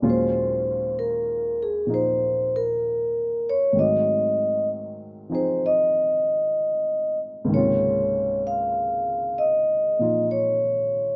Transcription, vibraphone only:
X:1
M:4/4
L:1/8
Q:"Swing" 1/4=64
K:Abmix
V:1 name="Vibraphone"
c2 B A c B2 d | e2 z c e3 z | d2 f2 e2 d2 |]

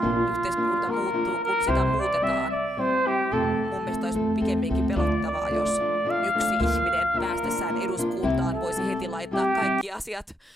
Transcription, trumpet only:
X:1
M:3/4
L:1/8
Q:"Swing" 1/4=110
K:Bblyd
V:1 name="Trumpet"
F3 B2 B | c d e d c G | A4 z2 | d d3 f2 |
f2 B3 z | z A2 z G2 |]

